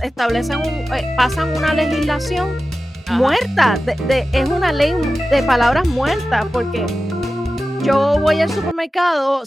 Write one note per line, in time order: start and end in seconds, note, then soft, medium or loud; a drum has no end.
0.17 snare soft
0.29 0.63 C2 medium
0.29 1.26 A#3 medium
0.29 1.26 D4 medium
0.29 1.27 E4 medium
0.29 kick soft
0.29 ride medium
0.52 0.64 G5 loud
0.52 ride soft
0.64 0.98 A#1 loud
0.64 0.87 F5 medium
0.64 kick soft
0.64 hi-hat pedal medium
0.64 ride medium
0.86 1.00 D#5 medium
0.86 ride medium
0.98 1.32 C2 medium
0.98 kick soft
0.98 ride medium
1.03 1.22 E5 loud
1.20 1.35 G4 medium
1.20 snare soft
1.20 ride soft
1.32 1.66 D2 medium
1.32 kick soft
1.32 hi-hat pedal medium
1.32 ride medium
1.38 1.57 A#4 medium
1.55 1.69 D5 loud
1.55 snare soft
1.55 ride medium
1.67 2.01 E2 medium
1.67 2.64 A#3 medium
1.67 2.65 D4 medium
1.67 2.65 E4 medium
1.67 kick soft
1.67 ride medium
1.72 1.92 E5 loud
1.79 snare soft
1.90 2.04 D5 loud
1.90 snare soft
1.90 ride soft
2.02 2.36 C2 medium
2.02 kick soft
2.02 hi-hat pedal medium
2.02 ride medium
2.07 2.27 C5 medium
2.24 2.58 A#4 medium
2.24 ride medium
2.37 2.71 D2 medium
2.37 kick soft
2.37 ride medium
2.59 ride soft
2.72 2.93 E2 loud
2.72 kick soft
2.72 hi-hat pedal medium
2.72 ride medium
2.94 3.01 E2 soft
2.94 ride medium
3.06 3.27 F2 medium
3.06 kick soft
3.06 ride medium
3.29 3.35 F2 soft
3.29 ride medium
3.41 3.75 G2 loud
3.41 kick soft
3.41 hi-hat pedal medium
3.41 ride medium
3.64 3.75 F3 medium
3.64 3.76 A3 medium
3.64 3.76 D#4 medium
3.64 3.76 G4 medium
3.64 ride medium
3.76 4.10 D#2 medium
3.76 kick soft
3.76 ride medium
3.98 4.10 F3 medium
3.98 4.10 A3 medium
3.98 4.10 D#4 medium
3.98 4.10 G4 medium
3.98 ride soft
4.11 4.44 C#2 loud
4.11 kick soft
4.11 hi-hat pedal medium
4.11 ride medium
4.33 4.47 F#4 loud
4.33 kick medium
4.33 ride soft
4.46 4.79 C2 medium
4.46 kick soft
4.46 ride medium
4.50 4.69 G4 medium
4.68 4.80 A4 loud
4.68 ride soft
4.80 5.14 A#1 loud
4.80 5.03 A#4 medium
4.80 kick soft
4.80 hi-hat pedal medium
4.80 ride medium
5.02 5.13 A#3 medium
5.02 5.13 D4 medium
5.02 5.14 E4 medium
5.02 5.15 D5 loud
5.02 ride medium
5.15 5.48 A1 loud
5.15 kick soft
5.15 ride medium
5.20 5.70 E5 loud
5.37 5.48 A#3 medium
5.37 5.48 D4 medium
5.37 5.48 E4 medium
5.37 snare soft
5.37 ride soft
5.48 5.82 G1 medium
5.48 hi-hat pedal medium
5.61 snare medium
5.73 floor tom medium
5.84 6.18 C2 medium
5.84 kick medium
5.84 crash medium
6.06 6.43 A4 loud
6.06 snare medium
6.06 ride medium
6.18 6.52 D#2 medium
6.18 hi-hat pedal medium
6.41 6.47 G4 medium
6.41 ride soft
6.53 6.87 F2 medium
6.53 6.87 F4 medium
6.53 kick soft
6.53 ride medium
6.75 7.20 F3 medium
6.75 7.20 A3 medium
6.75 7.20 D#4 medium
6.75 7.21 G4 medium
6.75 ride soft
6.87 7.22 G2 medium
6.87 kick soft
6.87 hi-hat pedal medium
6.87 ride medium
7.10 7.46 F4 medium
7.10 ride soft
7.22 7.56 A#2 medium
7.22 kick soft
7.22 snare soft
7.22 ride medium
7.45 7.58 F4 medium
7.45 kick soft
7.45 ride soft
7.57 7.91 C3 medium
7.57 7.79 G4 medium
7.57 kick soft
7.57 hi-hat pedal medium
7.57 ride medium
7.80 7.91 G#3 medium
7.80 7.91 C4 medium
7.80 7.91 D4 medium
7.80 7.94 F4 medium
7.80 ride soft
7.92 8.26 G#2 medium
7.92 8.04 G#4 medium
7.92 kick soft
7.92 ride medium
8.14 8.48 G4 medium
8.14 kick medium
8.14 ride soft
8.27 8.61 G2 medium
8.27 kick soft
8.27 hi-hat pedal medium
8.27 ride medium
8.49 8.71 A4 medium
8.49 snare medium
8.49 ride medium
8.61 8.71 F2 medium
8.61 8.71 F3 medium
8.61 8.71 A3 medium
8.61 8.71 D#4 medium
8.61 8.71 G4 medium